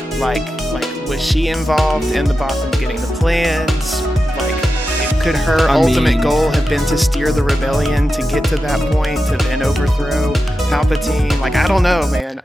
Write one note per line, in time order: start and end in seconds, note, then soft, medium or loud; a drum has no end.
0.00 1.27 E3 medium
0.00 3.17 B3 medium
0.00 5.07 D#4 medium
0.00 1.26 F#4 medium
0.00 1.26 G#4 medium
0.00 riser medium
0.11 0.20 E1 medium
0.11 0.37 G#4 loud
0.11 0.18 D#5 medium
0.11 open hi-hat loud
0.24 0.41 E1 loud
0.24 0.30 D#5 medium
0.24 closed hi-hat soft
0.35 0.41 D#4 medium
0.35 0.61 E5 loud
0.35 closed hi-hat medium
0.47 0.53 D#5 loud
0.47 closed hi-hat soft
0.59 0.77 E1 medium
0.59 0.63 G#4 medium
0.59 0.84 D#5 loud
0.59 finger snap medium
0.59 open hi-hat loud
0.71 0.77 E4 loud
0.71 closed hi-hat soft
0.82 1.30 B4 medium
0.82 0.87 B4 loud
0.82 snare loud
0.82 closed hi-hat medium
0.95 0.99 E4 medium
0.95 closed hi-hat soft
1.06 1.24 E1 medium
1.06 1.16 D#4 medium
1.06 open hi-hat loud
1.19 1.25 D#5 medium
1.19 closed hi-hat soft
1.30 5.07 A3 medium
1.30 1.40 F#4 medium
1.30 kick loud
1.30 closed hi-hat medium
1.43 1.46 F#5 medium
1.43 closed hi-hat soft
1.54 1.72 B1 medium
1.54 1.61 D#5 medium
1.54 finger snap medium
1.54 open hi-hat loud
1.67 1.72 D#5 medium
1.67 closed hi-hat soft
1.78 1.84 D#4 medium
1.78 2.00 F#4 medium
1.78 kick loud
1.78 snare loud
1.78 closed hi-hat loud
1.90 1.96 D#5 medium
1.90 finger snap medium
1.90 closed hi-hat soft
2.02 2.11 B1 medium
2.02 2.27 F#4 medium
2.02 2.06 A4 medium
2.02 open hi-hat loud
2.14 2.31 B1 loud
2.14 2.20 F#4 medium
2.14 closed hi-hat soft
2.26 2.35 F#4 medium
2.26 2.51 D#5 loud
2.26 kick loud
2.26 closed hi-hat medium
2.38 2.42 F#5 medium
2.38 closed hi-hat soft
2.49 2.67 B1 medium
2.49 2.75 C#5 loud
2.49 2.56 D#5 medium
2.49 finger snap medium
2.49 open hi-hat loud
2.62 2.68 D#5 medium
2.62 closed hi-hat soft
2.73 2.80 D#4 medium
2.73 3.21 A4 medium
2.73 kick loud
2.73 snare loud
2.73 closed hi-hat medium
2.86 2.91 D#5 medium
2.86 closed hi-hat soft
2.97 3.15 B1 loud
2.97 3.01 A4 medium
2.97 open hi-hat loud
3.09 3.15 F#4 loud
3.09 closed hi-hat soft
3.21 5.09 C#4 medium
3.21 3.30 F#4 medium
3.21 kick loud
3.21 closed hi-hat medium
3.33 3.37 F#5 medium
3.33 closed hi-hat soft
3.45 3.62 B1 loud
3.45 3.51 D#5 medium
3.45 finger snap medium
3.45 open hi-hat loud
3.57 3.63 D#5 medium
3.57 closed hi-hat soft
3.68 3.78 F#4 medium
3.68 3.91 F#4 medium
3.68 kick loud
3.68 snare loud
3.68 closed hi-hat loud
3.81 3.84 F#5 medium
3.81 finger snap medium
3.81 closed hi-hat soft
3.92 4.01 B1 loud
3.92 4.17 F#4 medium
3.92 3.99 D#5 medium
3.92 open hi-hat loud
4.04 4.22 B1 loud
4.04 4.10 D#5 medium
4.04 closed hi-hat soft
4.16 4.26 F#4 medium
4.16 4.41 D#5 loud
4.16 kick loud
4.16 closed hi-hat medium
4.16 reverse cymbal medium
4.28 4.32 F#5 medium
4.28 closed hi-hat soft
4.40 4.58 B1 medium
4.40 4.49 F#4 medium
4.40 4.65 C#5 loud
4.40 finger snap medium
4.40 open hi-hat loud
4.52 4.56 F#5 medium
4.52 closed hi-hat soft
4.63 4.73 F#4 medium
4.63 4.87 B4 loud
4.63 kick loud
4.63 snare loud
4.63 closed hi-hat medium
4.76 4.80 F#5 medium
4.76 closed hi-hat soft
4.87 5.05 B1 loud
4.87 4.97 F#4 medium
4.87 5.60 D#5 loud
4.87 open hi-hat loud
5.00 5.03 F#5 medium
5.11 12.20 D#3 medium
5.11 8.88 E3 medium
5.11 12.20 B3 medium
5.11 5.18 D#4 loud
5.11 8.88 F#4 medium
5.11 8.88 G#4 medium
5.11 5.18 D#5 medium
5.11 kick loud
5.11 closed hi-hat medium
5.11 crash loud
5.11 sub drop medium
5.11 cabasa soft
5.24 5.30 D#5 loud
5.24 5.29 D#6 medium
5.24 finger snap medium
5.24 closed hi-hat soft
5.35 5.53 E1 loud
5.35 5.39 G#4 medium
5.35 5.39 G#5 medium
5.35 open hi-hat loud
5.35 high conga loud
5.35 cabasa medium
5.47 5.53 E4 medium
5.47 5.53 E5 medium
5.47 closed hi-hat medium
5.47 mid tom medium
5.47 cabasa soft
5.59 5.63 B4 loud
5.59 6.06 E5 loud
5.59 5.63 B5 medium
5.59 kick loud
5.59 snare loud
5.59 closed hi-hat medium
5.59 cabasa soft
5.71 5.75 E4 medium
5.71 5.75 E5 medium
5.71 closed hi-hat soft
5.71 high conga medium
5.83 5.92 E1 loud
5.83 5.92 D#4 medium
5.83 5.92 D#5 medium
5.83 mid tom loud
5.83 open hi-hat loud
5.83 cabasa medium
5.95 6.12 E1 loud
5.95 6.01 D#5 medium
5.95 6.01 D#6 medium
5.95 finger snap medium
5.95 closed hi-hat medium
5.95 cabasa soft
6.06 6.16 E4 medium
6.06 6.79 E5 loud
6.06 6.16 E5 medium
6.06 kick loud
6.06 closed hi-hat medium
6.06 cabasa soft
6.19 6.22 E5 medium
6.19 6.22 E6 medium
6.19 closed hi-hat soft
6.19 high conga loud
6.30 6.48 E1 medium
6.30 6.37 D#5 medium
6.30 6.37 D#6 medium
6.30 open hi-hat loud
6.30 cabasa medium
6.43 6.49 D#5 medium
6.43 6.49 D#6 medium
6.43 closed hi-hat medium
6.43 cabasa soft
6.54 6.60 D#4 loud
6.54 6.61 D#5 medium
6.54 kick loud
6.54 snare loud
6.54 closed hi-hat medium
6.54 high conga medium
6.54 cabasa soft
6.66 6.72 D#5 loud
6.66 6.72 D#6 medium
6.66 finger snap medium
6.66 mid tom medium
6.78 6.96 E1 medium
6.78 6.82 G#4 medium
6.78 7.49 B4 medium
6.78 6.82 G#5 medium
6.78 open hi-hat loud
6.78 cabasa medium
6.90 6.96 E4 loud
6.90 6.96 E5 medium
6.90 closed hi-hat medium
6.90 high conga loud
6.90 cabasa soft
7.02 7.06 B4 loud
7.02 7.06 B5 medium
7.02 kick loud
7.02 closed hi-hat medium
7.02 cabasa soft
7.14 7.18 E4 medium
7.14 7.18 E5 medium
7.14 finger snap medium
7.14 closed hi-hat soft
7.25 7.43 E1 loud
7.25 7.35 D#4 medium
7.25 7.35 D#5 medium
7.25 open hi-hat loud
7.25 high conga loud
7.25 cabasa medium
7.38 7.44 D#5 medium
7.38 7.44 D#6 medium
7.38 kick medium
7.38 mid tom medium
7.38 cabasa soft
7.49 7.59 E4 medium
7.49 7.59 E5 medium
7.49 kick loud
7.49 snare loud
7.49 closed hi-hat medium
7.49 cabasa soft
7.62 7.65 E5 medium
7.62 7.65 E6 medium
7.62 closed hi-hat soft
7.62 high conga medium
7.73 7.82 E1 medium
7.73 7.80 D#5 medium
7.73 7.80 D#6 medium
7.73 mid tom loud
7.73 open hi-hat loud
7.73 cabasa medium
7.86 8.03 E1 loud
7.86 7.91 D#5 medium
7.86 7.91 D#6 medium
7.86 finger snap medium
7.86 closed hi-hat medium
7.86 cabasa soft
7.97 8.03 D#4 loud
7.97 8.03 D#5 medium
7.97 kick loud
7.97 closed hi-hat medium
7.97 cabasa soft
8.09 8.15 D#5 loud
8.09 8.15 D#6 medium
8.09 closed hi-hat soft
8.09 high conga loud
8.21 8.39 E1 medium
8.21 8.25 G#4 medium
8.21 8.25 G#5 medium
8.21 open hi-hat loud
8.21 cabasa medium
8.33 8.39 E4 loud
8.33 8.39 E5 medium
8.33 closed hi-hat medium
8.33 cabasa soft
8.44 8.48 B4 loud
8.44 8.48 B5 medium
8.44 kick loud
8.44 snare loud
8.44 closed hi-hat medium
8.44 high conga medium
8.44 cabasa soft
8.57 8.61 E4 medium
8.57 8.61 E5 medium
8.57 finger snap medium
8.68 8.86 E1 loud
8.68 8.78 D#4 medium
8.68 9.41 C#5 loud
8.68 8.78 D#5 medium
8.68 open hi-hat loud
8.68 cabasa medium
8.81 8.87 D#5 medium
8.81 8.87 D#6 medium
8.81 closed hi-hat medium
8.81 high conga loud
8.81 cabasa soft
8.92 12.20 A3 medium
8.92 9.02 F#4 medium
8.92 9.02 F#5 medium
8.92 kick loud
8.92 closed hi-hat medium
8.92 cabasa soft
9.05 9.08 F#5 medium
9.05 9.08 F#6 medium
9.05 finger snap medium
9.05 closed hi-hat soft
9.16 9.34 B1 loud
9.16 9.22 D#5 medium
9.16 9.22 D#6 medium
9.16 open hi-hat loud
9.16 high conga loud
9.16 cabasa medium
9.28 9.34 D#5 medium
9.28 9.34 D#6 medium
9.28 closed hi-hat medium
9.28 mid tom medium
9.28 cabasa soft
9.40 9.46 D#4 loud
9.40 9.46 D#5 medium
9.40 9.87 D#5 loud
9.40 kick loud
9.40 snare loud
9.40 closed hi-hat medium
9.40 cabasa soft
9.52 9.58 D#5 loud
9.52 9.58 D#6 medium
9.52 closed hi-hat soft
9.52 high conga medium
9.63 9.73 B1 medium
9.63 9.68 A4 medium
9.63 9.68 A5 medium
9.63 mid tom loud
9.63 open hi-hat loud
9.63 cabasa medium
9.76 9.93 B1 loud
9.76 9.82 F#4 loud
9.76 9.82 F#5 medium
9.76 finger snap medium
9.76 closed hi-hat medium
9.76 cabasa soft
9.87 9.91 B4 loud
9.87 10.60 D#5 loud
9.87 9.91 B5 medium
9.87 kick loud
9.87 closed hi-hat medium
9.87 cabasa soft
10.00 10.03 F#4 medium
10.00 10.03 F#5 medium
10.00 closed hi-hat soft
10.00 high conga loud
10.11 10.29 B1 medium
10.11 10.21 D#4 medium
10.11 10.21 D#5 medium
10.11 open hi-hat loud
10.11 cabasa medium
10.24 10.30 D#5 medium
10.24 10.30 D#6 medium
10.24 closed hi-hat medium
10.24 cabasa soft
10.35 10.45 F#4 medium
10.35 kick loud
10.35 snare loud
10.35 closed hi-hat medium
10.35 high conga medium
10.35 cabasa soft
10.48 10.51 F#5 medium
10.48 10.51 F#6 soft
10.48 finger snap medium
10.48 mid tom medium
10.59 10.77 B1 loud
10.59 11.30 B4 medium
10.59 10.65 D#5 medium
10.59 10.65 D#6 medium
10.59 open hi-hat loud
10.59 cabasa medium
10.71 10.77 D#5 medium
10.71 10.77 D#6 medium
10.71 closed hi-hat medium
10.71 high conga medium
10.71 cabasa soft
10.83 10.89 D#4 loud
10.83 10.89 D#5 medium
10.83 kick loud
10.83 closed hi-hat medium
10.83 cabasa soft
10.95 11.01 D#5 loud
10.95 11.01 D#6 medium
10.95 finger snap medium
10.95 closed hi-hat soft
11.06 11.24 B1 loud
11.06 11.11 A4 medium
11.06 11.10 A5 medium
11.06 open hi-hat loud
11.06 high conga medium
11.06 cabasa medium
11.19 11.25 F#4 loud
11.19 11.25 F#5 medium
11.19 kick medium
11.19 closed hi-hat medium
11.19 mid tom medium
11.19 cabasa soft
11.30 11.34 B4 loud
11.30 11.34 B5 medium
11.30 kick loud
11.30 snare loud
11.30 closed hi-hat medium
11.30 cabasa soft
11.43 11.46 F#4 medium
11.43 11.46 F#5 medium
11.43 closed hi-hat soft
11.43 high conga medium
11.54 11.63 B1 medium
11.54 11.64 D#4 medium
11.54 11.64 D#5 medium
11.54 mid tom loud
11.54 open hi-hat loud
11.54 cabasa medium
11.66 11.84 B1 loud
11.66 11.72 D#5 medium
11.66 11.72 D#6 medium
11.66 finger snap medium
11.66 closed hi-hat medium
11.66 cabasa soft
11.78 11.88 F#4 medium
11.78 11.88 F#5 medium
11.78 kick loud
11.78 closed hi-hat medium
11.78 cabasa soft
11.90 11.94 F#5 medium
11.90 11.94 F#6 medium
11.90 closed hi-hat soft
11.90 high conga loud
12.02 12.19 B1 medium
12.02 12.08 D#5 medium
12.02 12.08 D#6 medium
12.02 open hi-hat loud
12.02 cabasa medium
12.14 12.20 D#5 medium
12.14 12.20 D#6 medium
12.14 closed hi-hat soft
12.14 cabasa soft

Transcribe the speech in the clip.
Like, like was she involved in mm-hmm. the Bothans getting the plans? Like, it, could her I ultimate mean- goal have been to steer the rebellion to get to that point to then overthrow Palpatine? Like, I don't know, man.